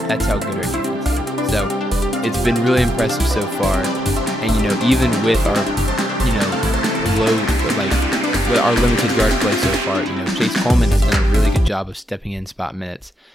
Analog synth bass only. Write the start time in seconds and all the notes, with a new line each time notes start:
0.20 G1
0.63 C2
1.06 C2
1.49 G1
1.91 F1
2.34 F1
2.77 F1
3.20 C2
3.63 G1
4.06 G1
4.49 G1
4.91 C2
5.34 G1
5.77 G1
6.20 G1
6.63 A1
7.06 G1
7.49 C2
7.91 C2
8.34 G1
8.77 F1
9.20 F1
9.63 F1
10.91 G1
11.34 G1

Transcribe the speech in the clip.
That's how good our defense is. So it's been really impressive so far. And, you know, even with our, you know, low, like, with our limited guard play so far, you know, Chase Coleman has done a really good job of stepping in spot minutes.